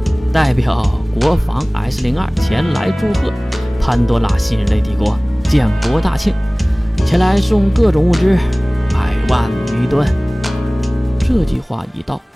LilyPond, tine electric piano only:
\new Staff \with { instrumentName = "Tine electric piano" } { \time 6/8 \key b \mixolydian \tempo 4. = 52 << { a'2 r4 | b'8 e''8 cis''8 a'8 b'8 cis''8~ | cis''2 r4 | <b, a dis' gis' cis''>4 r8 <b, a dis' gis' dis''>4 r8 |
<b, a dis' gis' cis''>4 r8 <b, a dis' gis' cis''>4 r8 | } \\ { <a cis' dis' gis'>2. | <gis a b e'>8 r4 <a b e' gis'>8 r4 | <gis a cis' dis'>2. | r2. |
r2. | } >> }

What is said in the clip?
代表国防 S 零二前来祝贺 潘多拉新人类帝国建国大庆，前来送各种物资。百万余吨。这句话一到，